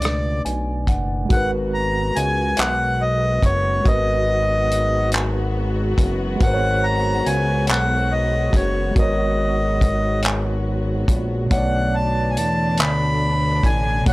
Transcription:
Already playing: C#2 B2 A3 D4 B4 D5
0.02 cross-stick, closed hi-hat
0.45 B1 G#5, closed hi-hat
0.87 F#1 F#5, kick, closed hi-hat
1.25 G#3 F#4
1.30 G#1 F#3 G#3 B3 F#4 A#4 F#5, kick, closed hi-hat
1.37 B4
1.74 A#5
2.16 C#2 G#5, closed hi-hat
2.57 B1 F#5, clap, closed hi-hat
3.02 D#5
3.42 F#1 C#5, kick, closed hi-hat
3.80 G#3
3.84 G#1 F#4 A#4 D#5, kick, closed hi-hat
3.92 B4
4.72 closed hi-hat
5.12 clap, closed hi-hat
5.98 F#1, kick, closed hi-hat
6.36 G#3 F#4
6.41 G#1 A#4 F#5, kick, closed hi-hat
6.47 C5
6.54 C#5
6.84 A#5
7.26 C#2 G#5, closed hi-hat
7.67 B1 F#5, clap, closed hi-hat
8.12 D#5
8.53 F#1 C#5, kick, closed hi-hat
8.91 G#3 F#4
8.96 G#1 A#4 D#5, kick, closed hi-hat
9.02 C#5
9.81 kick, closed hi-hat
10.23 clap, closed hi-hat
11.08 A#1, kick, closed hi-hat
11.46 B2
11.50 B1 D3 A3 B3 D4 C#5 F#5, kick, closed hi-hat
11.57 D5
11.95 A5
12.30 G#5
12.37 E2 A5, closed hi-hat
12.78 D2 B5, clap, closed hi-hat
13.63 A1 G#5, kick, closed hi-hat
14.01 B2
14.06 B1 A3 C#5 F#5, kick, closed hi-hat

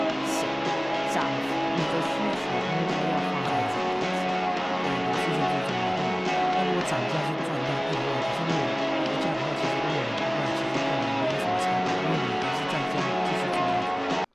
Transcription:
Already playing: E4
0.07 C#2 C#3 E3 G#3 C#4 E4, kick, open hi-hat
0.36 G#3 C#4 E4, open hi-hat
0.64 E3 G#3 C#4 E4, snare, open hi-hat
0.93 G#3 C#4 E4, open hi-hat
1.21 C#2 C#3 E3 G#3 C#4 E4, kick, open hi-hat
1.49 G#3 C#4 E4, open hi-hat
1.76 C#3 E3 G#3 C#4 E4, snare, open hi-hat
2.05 G#3 C#4 E4, kick, open hi-hat
2.32 F#2 C#3 F#3 A3 C#4 F#4, kick, open hi-hat
2.61 F#3 A3 C#4 F#4, open hi-hat
2.89 F#3 A3 C#4 F#4, snare, open hi-hat
3.18 F#3 A3 C#4 F#4, open hi-hat
3.45 F#2 C#3 F#3 A3 C#4 F#4, kick, open hi-hat
3.73 F#3 A3 C#4 F#4, open hi-hat
4.01 F#3 A3 C#4 F#4, snare, open hi-hat
4.28 F#3 A3 C#4 F#4, open hi-hat
4.54 F#2 C#3 F#3 A3 C#4 F#4, kick, open hi-hat
4.84 F#3 A3 C#4 F#4, open hi-hat
5.12 F#3 A3 C#4 F#4, snare, open hi-hat
5.40 F#3 A3 C#4 F#4, open hi-hat
5.68 F#2 C#3 F#3 A3 C#4 F#4, kick, open hi-hat
5.97 F#3 A3 C#4 F#4, open hi-hat
6.24 D#2 F#3 A3 C#4 F#4, snare, open hi-hat
6.52 F#3 A3 C#4 F#4, kick, open hi-hat
6.81 C#2 C#3 E3 G#3 C#4 E4, kick, open hi-hat
7.08 G#3 C#4 E4, open hi-hat
7.36 E3 G#3 C#4 E4, snare, open hi-hat
7.64 G#3 C#4 E4, open hi-hat
7.90 C#2 C#3 E3 G#3 C#4 E4, kick, open hi-hat
8.20 G#3 C#4 E4, open hi-hat
8.48 C#3 E3 G#3 C#4 E4, snare, open hi-hat
8.77 G#3 C#4 E4, open hi-hat
9.05 C#2 C#3 E3 G#3 C#4 E4, kick, open hi-hat
9.34 G#3 C#4 E4, open hi-hat
9.61 E3 G#3 C#4 E4, snare, open hi-hat
9.89 G#3 C#4 E4, open hi-hat
10.17 C#2 C#3 E3 G#3 C#4 E4, kick, open hi-hat
10.46 G#3 C#4 E4, open hi-hat
10.74 C#3 E3 G#3 C#4 E4, snare, open hi-hat
11.01 G#3 C#4 E4, kick, open hi-hat
11.29 F#2 C#3 F#3 A3 C#4 F#4, kick, open hi-hat
11.57 F#3 A3 C#4 F#4, open hi-hat
11.85 F#3 A3 C#4 F#4, snare, open hi-hat
12.12 F#3 A3 C#4 F#4, open hi-hat
12.41 F#2 C#3 F#3 A3 C#4 F#4, kick, open hi-hat
12.68 F#3 A3 C#4 F#4, open hi-hat
12.96 F#3 A3 C#4 F#4, snare, open hi-hat
13.25 F#3 A3 C#4 F#4, open hi-hat
13.52 F#2 C#3 F#3 A3 C#4 F#4, kick, open hi-hat
13.81 F#3 A3 C#4 F#4, open hi-hat
14.10 F#3 A3 C#4 F#4, snare, open hi-hat

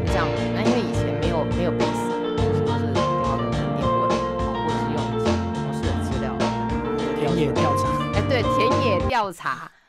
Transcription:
0.07 A#1 A#2 D3 F3 A#3 D4 A4 D5, kick, crash
0.35 A#1 F3 A#3 D4 A4, closed hi-hat
0.50 A#4
0.65 A#2 D3 F3 A#3 D4 A4, snare, closed hi-hat
0.94 A1 F3 A#3 D4 A4 D5, kick, closed hi-hat
1.22 A#1 F3 A#3 D4 A4 C5, kick, closed hi-hat
1.51 A#1 F3 A#3 D4 A4, kick, closed hi-hat
1.66 A#4
1.80 A#2 D3 F3 A#3 D4 A4 A#4, snare, closed hi-hat
2.08 F3 A#3 D4 A4 A#4, closed hi-hat
2.24 A4
2.37 G1 G2 D3 F3 A#3 F4 A4, kick, closed hi-hat
2.66 G1 F3 A#3 F4 A4 A#4, closed hi-hat
2.94 D2 F3 A#3 F4 A4 C5, snare, closed hi-hat
3.23 A#1 F3 A#3 F4 A4, kick, snare, closed hi-hat
3.39 D5
3.52 D2 G2 D3 F3 A#3 F4 A4, kick, closed hi-hat
3.81 A#1 F3 A#3 F4 A4 C5, kick, closed hi-hat
4.09 C2 F3 A#3 F4 A4, snare, closed hi-hat
4.38 A#1 A3 C4 F4 A4, kick, closed hi-hat
4.55 A#4
4.67 A#1 A#2 D3 A3 C4 F4 A4, closed hi-hat
4.96 A#1 A3 C4 F4 A4, closed hi-hat
5.13 A4
5.25 F2 A3 C4 F4 A4 A#4, snare, closed hi-hat
5.53 D2 A3 C4 F4 A4, closed hi-hat
5.83 F2 A#2 D3 A3 C4 F4 A4, kick, closed hi-hat
6.11 C2 A3 C4 F4 A4, kick, closed hi-hat
6.40 A#1 A3 C4 F4 A4 A#4, snare, closed hi-hat
6.69 C2 D#3 A#3 D4, kick, closed hi-hat
6.85 A4
6.98 C3 D#3 A#3 D4 A4, closed hi-hat
7.27 C2 D#3 A#3 D4, closed hi-hat
7.55 G1 C3 D#3 A#3 D4 C5, snare, closed hi-hat
7.84 D2 D#3 A#3 D4, kick, closed hi-hat
8.00 D5
8.13 G1 C3 D#3 A#3 D4, kick, closed hi-hat
8.42 A#1 D#3 A#3 D4 C5, kick, closed hi-hat
8.71 G1 C3 D#3 A#3 D4, snare, closed hi-hat
9.00 F1 D#3 A#3 C4 G4, kick, closed hi-hat

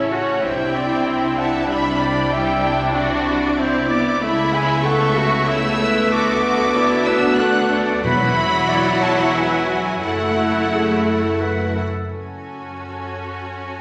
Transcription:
Already playing: A1 A2 C#3 C#4 E4 A4 C#5
0.10 F#4 F#5
0.42 C2 C3 C4 D4 E4 G4 C5 E5 G5
0.76 D5
1.06 G4 C5 E5
1.38 E5 F#5 A5
1.69 G3 D4 E5 B5
2.00 D5
2.31 G3 E4 E5 G5
2.62 D4
2.94 E4 F#4 D5
3.58 C4 E4 C5
3.89 B3 D5 D6
4.21 C#2 C#3 A3 B3 E4 E5 B5
4.53 G#3 G#5
4.83 A3 A4 F#5 C#6
5.15 F#4 E5
5.47 E4 C#5 E6
5.79 E4 B4
6.11 D2 D3 F#4 A4 D6
6.44 F#4
6.75 B3 E4 D5
7.06 D4 B4 E6
7.38 A3 D4 A4 F#5 F#6
7.72 D5
8.02 E1 E2 F#3 E4 F#4 B4 F#5 B5
8.36 E5
8.69 D5
9.01 C#5 A5
9.34 B4 G#5
10.03 F#1 F#2 A3 E4 F#4 A4 F#5
10.73 G#4
11.07 A4
11.41 B4
11.75 A4
12.08 F#1 F#2 C#4 F#4 A4 G#5

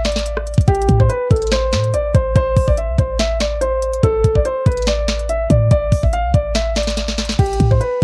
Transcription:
Already playing: A1
0.05 D5, finger snap, snare, closed hi-hat
0.12 closed hi-hat
0.16 snare, closed hi-hat
0.26 closed hi-hat
0.37 cross-stick
0.47 closed hi-hat
0.54 closed hi-hat
0.58 A1, kick, closed hi-hat
0.68 A1 G4, kick, closed hi-hat
0.75 closed hi-hat
0.82 closed hi-hat
0.89 A2, kick, closed hi-hat
1.00 C5, kick
1.09 B4, closed hi-hat
1.31 A1 A4, kick, closed hi-hat
1.36 closed hi-hat
1.42 closed hi-hat
1.47 closed hi-hat
1.52 C5, finger snap, snare, closed hi-hat
1.73 A2, finger snap, snare, closed hi-hat
1.84 closed hi-hat
1.94 A1 D5, closed hi-hat
2.15 A1 C5, kick, closed hi-hat
2.36 A1 C5, kick, closed hi-hat
2.56 A1, kick, open hi-hat
2.68 D5, kick
2.77 E5, closed hi-hat
2.89 C2
2.98 A1 C5, kick, closed hi-hat
3.19 E5, finger snap, snare, closed hi-hat
3.40 D5, finger snap, snare, closed hi-hat
3.61 C5, closed hi-hat
3.82 closed hi-hat
3.94 closed hi-hat
4.03 A1 A4, kick, closed hi-hat
4.24 A1, kick, closed hi-hat
4.35 D5, kick
4.45 C5, closed hi-hat
4.66 A1 B4, kick, closed hi-hat
4.72 closed hi-hat
4.77 closed hi-hat
4.82 closed hi-hat
4.87 D5, finger snap, snare, closed hi-hat
5.08 finger snap, snare, closed hi-hat
5.19 closed hi-hat
5.29 E5, closed hi-hat
5.50 A2 D5, kick, closed hi-hat
5.71 A1 D5, kick, closed hi-hat
5.92 A1, kick, open hi-hat
6.03 E5, kick
6.13 F5, closed hi-hat
6.24 C2
6.34 A1 D5, kick, closed hi-hat
6.55 E5, finger snap, snare, closed hi-hat
6.76 D5, finger snap, snare, closed hi-hat
6.83 closed hi-hat
6.87 snare, closed hi-hat
6.97 snare, closed hi-hat
7.08 snare
7.18 snare, closed hi-hat
7.25 closed hi-hat
7.29 snare, closed hi-hat
7.39 A1 G4, kick, closed hi-hat, crash
7.46 closed hi-hat
7.53 closed hi-hat
7.60 A2, kick, closed hi-hat
7.71 C5, kick
7.81 B4, closed hi-hat

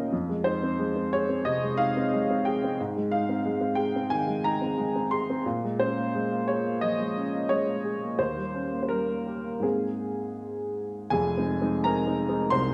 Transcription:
Already playing: A#2 A#3 C#4 D#4 A#4 D#5 F5
0.12 F2
0.29 G#3
0.44 D#4 C5
0.63 C4
0.79 G#3
0.96 C4
1.13 G#4 C#5
1.29 C4
1.45 C3 D#5
1.63 G#3
1.77 D#4 F5
1.97 C4
2.14 G#3
2.30 C4
2.45 G#4 G5
2.64 C4
2.81 G#2
2.96 G#3
3.11 D#4 F5
3.29 C4
3.46 G#3
3.61 C4
3.75 G#4 G5
3.96 C4
4.10 D#3 G#5
4.28 G#3
4.44 D#4 A#5
4.61 C4
4.78 G#3
4.95 C4
5.11 G#4 C6
5.30 C4
5.45 A#2
5.64 G#3
5.79 C#4 C5
5.97 A#3
6.15 G#3
6.32 A#3
6.48 G#4 C#5
6.66 A#3
6.81 F3 D#5
7.00 G#3
7.17 C#4
7.34 A#3
7.49 G#3 C#5
7.67 A#3
7.84 G#4
8.03 A#3
8.19 D#2 C5
8.36 G3
8.54 C#4
8.72 A#3
8.83 C5
8.89 G3 A#4
9.08 A#3
9.26 G4
9.44 A#3
9.60 G#2 G#3 A#3 C4 G#4
11.10 F1 F2 G#4 G#5
11.37 G#3 C4 D#4
11.61 G#3 C4 D#4
11.84 G#3 C4 D#4 A#4 A#5
12.06 G#3 C4 D#4
12.29 G#3 C4 D#4
12.50 C2 C5 C6

